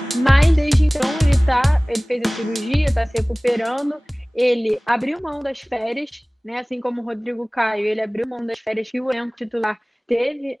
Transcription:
0.11 closed hi-hat
0.29 kick
0.42 kick, closed hi-hat
0.72 kick, closed hi-hat
0.91 closed hi-hat
1.02 snare, closed hi-hat
1.20 kick, closed hi-hat
1.32 kick, closed hi-hat
1.64 kick, closed hi-hat
1.95 closed hi-hat
2.25 snare, closed hi-hat
2.56 closed hi-hat
2.74 kick
2.87 kick, closed hi-hat
3.16 kick, closed hi-hat
3.36 closed hi-hat
3.47 snare, closed hi-hat
3.65 closed hi-hat
3.78 closed hi-hat
4.09 kick, closed hi-hat
4.40 closed hi-hat
4.70 snare, closed hi-hat
5.01 closed hi-hat
5.19 kick
5.32 kick, closed hi-hat
5.61 kick, closed hi-hat
5.81 closed hi-hat
5.92 snare, closed hi-hat
6.10 kick, closed hi-hat
6.22 kick, closed hi-hat

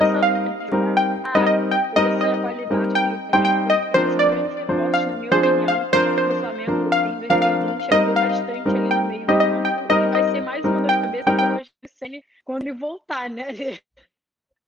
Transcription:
Already playing: G3 C4 D#4 D#5
0.00 A#4
0.23 F5
0.72 G3 C4 D#4 A#4
0.97 G5
1.35 G3 C4 D#4 A#4 D#5
1.47 D#5
1.71 G5
1.96 G3 C4 D#4 A#4 D#5
2.21 D#5
2.70 G3 C4 D#4 A#4
2.95 G5
3.33 G3 C4 D#4 C5 G5
3.45 G5
3.70 D#5
3.94 F3 C4 D4 A#4 C5
4.19 D5
4.69 F3 C4 D4 C5
4.94 F5
5.31 F3 C4 D4 G#4 C5
5.43 C5
5.68 F5
5.93 F3 C4 D4 A#4 C5
6.18 C5
6.67 F3 C4 D4 A#4
6.92 F5
7.30 F3 C4 D4 A#4 F5
7.42 F5
7.91 G3 C4 D#4 A#4 D#5
8.16 F5
8.65 G3 C4 D#4 A#4
8.91 G5
9.28 G3 C4 D#4 G4 D#5
9.40 D#5
9.65 G5
9.89 G3 C4 D#4 A#4 D#5
10.15 D#5
10.64 G3 C4 D#4 A#4
10.89 G5
11.26 G3 C4 D#4 A#4 G5
11.39 G5

